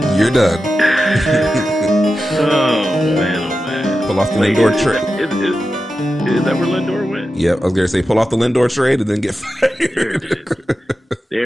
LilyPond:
<<
  \new Staff \with { instrumentName = "Harpsichord" } { \time 3/4 \key aes \lydian \tempo 4 = 79 ees''16 g'16 <c'' ees''>16 g16 c''16 g'16 <c'' ees''>16 g16 ees''16 g'16 <c'' ees''>16 ees'16 | ees''16 aes'16 <c'' ees''>16 ees16 c''16 aes'16 <c'' ees''>16 ees16 f''16 aes'16 <c'' f''>16 c16 | ees''16 g'16 <c'' ees''>16 g16 c''16 g'16 <c'' ees''>16 g16 d''16 f'16 <b' d''>16 d16 | <c, g, e g c' e'>2.~ |
<c, g, e g c' e'>2. | }
  \new Staff \with { instrumentName = "Harpsichord" } { \time 3/4 \key aes \lydian \tuplet 3/2 { c8 c'8 g8 ees'8 c'8 g8 ees8 ees'8 ees'8 } | \tuplet 3/2 { aes,8 c'8 ees8 ees'8 c'8 ees8 f,8 c'8 r8 } | \tuplet 3/2 { g,8 c'8 g8 ees'8 c'8 g8 g,8 b8 d'8 } | r2. |
r2. | }
>>